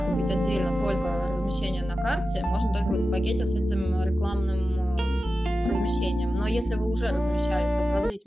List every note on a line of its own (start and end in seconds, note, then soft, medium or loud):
0.00 0.14 D4 medium
0.00 0.11 A4 medium
0.07 2.84 F3 medium
0.07 2.85 A#3 soft
0.12 1.01 G1 medium
0.12 2.87 C4 soft
0.12 1.98 C4 medium
0.12 2.88 D4 soft
0.17 2.89 A4 medium
1.06 2.41 G1 medium
1.98 2.41 F5 medium
2.44 2.87 B1 medium
2.44 2.87 A5 medium
2.86 5.63 G3 medium
2.86 5.64 A#3 medium
2.91 3.80 C2 loud
2.91 5.66 D4 medium
2.91 5.67 F4 medium
2.95 5.68 A4 medium
3.85 4.27 D2 medium
4.32 5.20 C2 medium
4.99 5.23 A#4 medium
5.23 5.66 A1 medium
5.23 5.45 A4 medium
5.46 5.90 F4 medium
5.65 8.10 A#3 medium
5.65 8.10 C4 medium
5.70 6.60 A#1 loud
5.70 8.10 D4 medium
5.70 8.10 F4 medium
5.75 8.10 A5 medium
6.65 7.99 A#1 medium
7.11 8.06 D4 medium
8.04 8.10 F#1 medium
8.04 8.10 A#4 medium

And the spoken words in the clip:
купить отдельно только размещение на карте, можно только вот в пакете с этим рекламным э, размещением. Но если вы уже размещались, то продлить